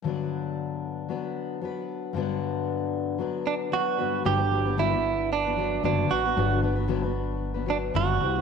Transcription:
X:1
M:4/4
L:1/16
Q:"Swing 16ths" 1/4=114
K:G
V:1 name="Clean electric guitar"
z16 | z8 z2 D2 F4 | G4 E4 D4 D2 F2- | F2 z8 D2 F4 |]
V:2 name="Steel-string acoustic guitar"
[G,,D,F,B,DB]8 [F,B,DB]4 [F,B,DB]4 | [G,,D,F,B,DB]8 [F,B,DB]4 [F,B,DB]2 [G,,D,F,B,DB]2 | [G,,D,F,B,DB] [F,B,DB] [F,B,DB] [F,B,DB] [G,,D,F,B,DB] [F,B,DB]4 [F,B,DB] [F,B,DB]2 [G,,D,F,B,DB]2 [F,B,DB] [F,B,DB] | [G,,D,F,B,DB]2 [F,B,DB] [F,B,DB] [G,,D,F,B,DB] [F,B,DB]4 [F,B,DB] [F,B,DB]2 [G,,D,F,B,DB]2 [G,CEG] [CEG] |]
V:3 name="Upright bass" clef=bass
z16 | z16 | G,,,12 F,,,2 A,,,2 | G,,,12 F,,,2 C,,2 |]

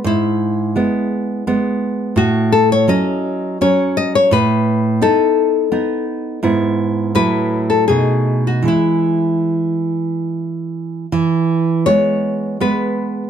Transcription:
X:1
M:3/4
L:1/16
Q:1/4=83
K:E
V:1 name="Nylon-string guitar"
E8- E2 z2 | F2 A c d4 c2 d c | B4 A6 z2 | z4 B3 A G3 F |
E8 z4 | z4 c4 B4 |]
V:2 name="Nylon-string guitar" clef=bass
G,,4 [G,B,]4 [G,B,]4 | A,,4 [F,C]4 [F,C]4 | A,,4 [B,D]4 [B,D]4 | [G,,B,E]4 [A,,F,E]4 [B,,A,D]4 |
[E,G,E]12 | E,4 [G,B,]4 [G,B,]4 |]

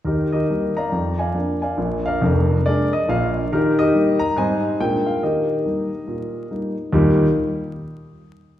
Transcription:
X:1
M:4/4
L:1/8
Q:"Swing" 1/4=140
K:Eb
V:1 name="Grand piano"
[EGB] [GBe]2 [dfb]2 [dfa]2 [dfa]- | [dfa] [Bdf]3 [ABd] e [Bdf]2 | [EGB] [GBe]2 b [cea]2 g f | [GBe]6 z2 |
[E,,B,,G,B,EG] z6 z |]
V:2 name="Grand piano" clef=bass
E,,2 [G,B,E]2 F,,2 [F,B,D]2 | [B,,,B,,]2 [F,,,F,,]2 [A,B,D]2 [B,,,B,,]2 | E,2 [G,B,E]2 [A,,G,CE]2 [B,,A,B,D]2 | E,2 [G,B,E]2 B,,2 [G,B,E]2 |
z8 |]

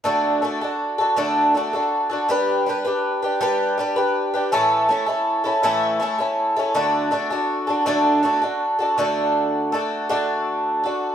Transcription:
X:1
M:6/8
L:1/16
Q:3/8=54
K:D
V:1 name="Twelve-string acoustic guitar"
[D,A,DFA]2 [A,DFA] [DFA]2 [DFA] [D,A,DFA]2 [A,DFA] [DFA]2 [DFA] | [G,DGB]2 [G,DGB] [DGB]2 [DGB] [G,DGB]2 [G,DGB] [DGB]2 [DGB] | [A,,E,A,CEA]2 [A,CEA] [A,CEA]2 [A,CEA] [A,,E,A,CEA]2 [A,CEA] [A,CEA]2 [A,CEA] | [D,A,DFA]2 [A,DFA] [DFA]2 [DFA] [D,A,DFA]2 [A,DFA] [DFA]2 [DFA] |
[D,A,DFA]4 [A,DFA]2 [D,A,DFA]4 [DFA]2 |]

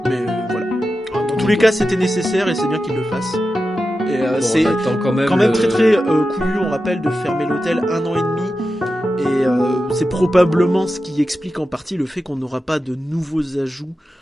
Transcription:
X:1
M:4/4
L:1/16
Q:1/4=137
K:F#m
V:1 name="Nylon-string guitar"
F2 ^E2 F3 A3 G6 | F2 A2 F3 G3 A2 B2 A2 | F2 ^E2 F3 A3 G6 | F2 A2 F3 G3 F6 |
F2 ^E2 F3 A3 G6 | F2 A2 F3 G3 A2 B2 A2 | A12 z4 | z16 |]
V:2 name="Synth pluck" clef=bass
B,,2 F,2 A,2 B,4 B,,2 F,2 A,2 | B,,2 F,2 A,2 B,4 B,,2 F,2 A,2 | F,2 G,2 A,2 C4 F,2 G,2 A,2 | F,2 G,2 A,2 C4 F,2 G,2 A,2 |
B,,2 F,2 A,2 B,4 B,,2 F,2 A,2 | B,,2 F,2 A,2 B,4 B,,2 F,2 A,2 | [F,A,C]16- | [F,A,C]16 |]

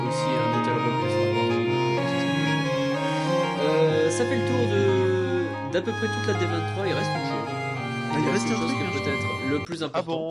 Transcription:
X:1
M:6/8
L:1/16
Q:3/8=62
K:Fphr
V:1 name="Violin"
z12 | [K:Ab] a6 g6 | a8- a2 z2 | a3 f g2 a2 f e f2 |
g2 b c' d'2 c'6 |]
V:2 name="Violin"
c3 A B2 c2 B A B2 | [K:Ab] d3 B c2 d2 c B c2 | c8- c2 z2 | A6 c2 B2 A2 |
G12 |]
V:3 name="Viola"
E6 F6 | [K:Ab] D6 E2 D2 E2 | F6 E D C D E F | z12 |
z12 |]
V:4 name="Cello" clef=bass
E,2 B,,2 C,2 A,,2 B,,2 C,2 | [K:Ab] F,2 E,2 D,2 E,2 F,2 E,2 | A,,8- A,,2 z2 | A,,6 E,2 D,2 C,2 |
B,,6 A,, G,, F,, A,, G,, F,, |]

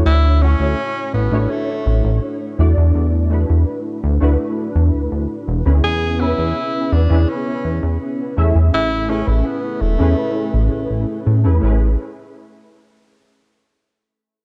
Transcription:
X:1
M:4/4
L:1/16
Q:1/4=83
K:A
V:1 name="Synth keys"
[A,DEFc]2 [A,CEFc]4- [A,CEFc] [A,DEFc]6- [A,DEFc] [A,DEFd]2- | [A,DEFd]2 [A,DEFB]4- [A,DEFB] [A,DEFB]8 [B,CEGB]- | [B,CEGB]2 [B,CEGB]4- [B,CEGB] [B,CEGB]6- [B,CEGB] [A,CEGe]2- | [A,CEGe]2 [A,CEGB]4- [A,CEGB] [A,CEGB]8 [A,CEGB] |
[A,CEGB]2 z12 z2 |]
V:2 name="Tenor saxophone"
E2 C4 B,2 A,4 z4 | z16 | G2 E4 D2 C4 z4 | E2 C A, B,2 A,6 z4 |
z16 |]
V:3 name="Analog synth bass" clef=bass
D,,3 D,, z2 A,,, A,,, z2 A,,, A,,, z2 E,, E,, | E,,3 E,, z2 D,, D,, z2 E,, D,, D,, z E,,, D,, | E,,3 E,, z2 E,, E,, z2 E,, E,, z2 E,, E,, | A,,,3 A,,, z2 E,,, E,, z2 A,,, A,,, A,,, z A,, E,, |
A,,,2 z12 z2 |]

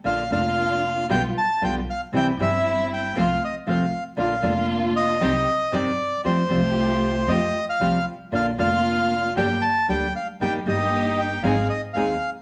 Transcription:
X:1
M:4/4
L:1/16
Q:1/4=116
K:Bb
V:1 name="Bandoneon"
f2 f6 g2 a2 g2 f2 | g2 =e4 g2 f2 _e2 f3 z | f4 z2 e6 d4 | c8 e3 f3 z2 |
f2 f6 g2 a2 g2 f2 | g2 e4 g2 f2 e2 f3 z |]
V:2 name="String section"
[B,DF]2 [B,DF]6 [G,=B,F]2 z2 [G,B,F]2 z2 | [G,C=E]2 [G,CE]6 [A,CF]2 z2 [A,CF]2 z2 | [B,DF]2 [B,DF]6 [CEG]2 z2 [CEG]2 z2 | [A,FG]2 [A,FG]6 [A,FG]2 z2 [A,FG]2 z2 |
[B,DF]2 [B,DF]6 [B,DG]2 z2 [B,DG]2 z2 | [B,EG]2 [B,EG]6 [CE_A]2 z2 [CEA]2 z2 |]
V:3 name="Nylon-string guitar"
[D,B,DF]2 [D,B,DF]2 z4 [=B,,D,G,=B,F]2 z2 [B,,D,G,B,F]2 z2 | [C,=E,G,C=E]2 [C,E,G,CE]2 z4 [C,F,A,CF]2 z2 [C,F,A,CF]2 z2 | [D,B,DF]2 [D,B,DF]2 z4 [C,E,G,CG]2 z2 [C,E,G,CG]2 z2 | [F,G,CF]2 [F,G,CF]2 z4 [F,G,CF]2 z2 [F,G,CF]2 z2 |
[D,B,DF]2 [D,B,DF]2 z4 [D,G,B,DG]2 z2 [D,G,B,DG]2 z2 | [E,G,B,EG]2 [E,G,B,EG]2 z4 [E,_A,CE_A]2 z2 [E,A,CEA]2 z2 |]
V:4 name="Upright bass" clef=bass
B,,,2 F,,,6 =B,,,2 z2 B,,,2 z2 | C,,2 G,,,6 C,,2 z2 C,,2 z2 | B,,,2 F,,,6 C,,2 z2 G,,,2 z2 | F,,2 C,,6 F,,2 z2 C,,2 z2 |
B,,,2 F,,,6 G,,,2 z2 D,,2 z2 | G,,,2 G,,,6 _A,,,2 z2 E,,2 z2 |]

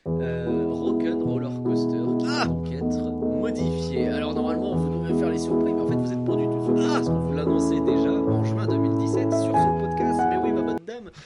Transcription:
X:1
M:3/4
L:1/8
Q:1/4=151
K:E
V:1 name="Grand piano"
z6 | z6 | z6 | z6 |
z6 | z6 | z6 | z4 z e |
g3 f3 |]
V:2 name="Grand piano"
E,,2 [G,B,E]2 [G,B,E]2 | B,,2 [G,B,E]2 [G,B,E]2 | E,,2 [A,B,D]2 [A,B,D]2 | E,,2 [A,B,D]2 [A,B,D]2 |
E,,2 [G,B,E]2 [G,B,E]2 | B,,2 [G,B,E]2 [G,B,E]2 | E,,2 [A,CE]2 [A,CE]2 | A,,2 [A,CE]2 [A,CE]2 |
E,,2 [G,B,E]2 [G,B,E]2 |]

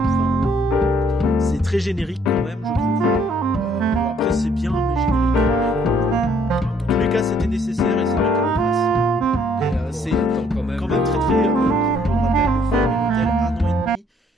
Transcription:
X:1
M:4/4
L:1/8
Q:"Swing" 1/4=155
K:Cdor
V:1 name="Grand piano"
z3 [DGAB]3 [G,CFA] z | z3 [G,CFA] z3 [G,CFA] | z4 z [A,DGB] z2 | z3 [DGAB]3 [F,B,EG] z |
z3 [G,CFA]3 z2 | [G,CFA]2 [A,DGB] z4 z | z4 [G,CFA] z3 | [F,B,EG] z [G,CFA]3 z3 |
z [A,DGB] z6 |]
V:2 name="Bass clarinet"
C2 G3 z3 | z4 z B, D F | (3G E C G, A, B, z3 | F D C A, B, D, F, B, |
A, F, z6 | A, B, D E F3 C | B, D, z6 | F E D C D F, B, D |
C =B, _B, A, B, D, F, B, |]
V:3 name="Upright bass" clef=bass
F,,,2 B,,,2 C,,2 D,,2 | F,,2 G,,2 B,,2 A,,2 | G,,2 F,,2 E,,2 D,,2 | C,,2 B,,,2 G,,,2 A,,,2 |
C,,2 B,,,2 A,,,2 D,,2 | F,,2 G,,2 A,,2 B,, z | G,,2 E,,2 D,,2 _D,,2 | C,,2 D,,2 A,,,2 F,,,2 |
G,,,2 B,,,2 D,,2 F,, z |]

